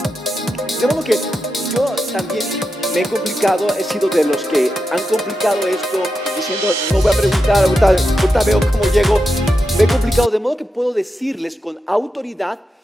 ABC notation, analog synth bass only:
X:1
M:4/4
L:1/16
Q:1/4=140
K:Cm
V:1 name="Analog synth bass" clef=bass
z A,,, A,,, A,,, z A,,, A,,, A,,, z A,,, A,, A,,, z A,,, A,,, E,,, | z B,,, B,,, B,,, z B,,, B,,, B,,, z B,,, B,, B,,, z B,,, B,,, A,,, | z C,, C,, C,, z C,, C,, C,, z C,, z C,, z C,, C,, B,,, | z2 A,,, z4 A,,, z A,,, A,, z4 z |
z C,, C,, C,, z C,, C,, C,, z C,, C,, G,,, z C,, C,, B,,, | z F,,, F,,, F,,, z F,,, F,,, F,,, z F,,, F,,, F,, z F,,, F,,, E,,, |]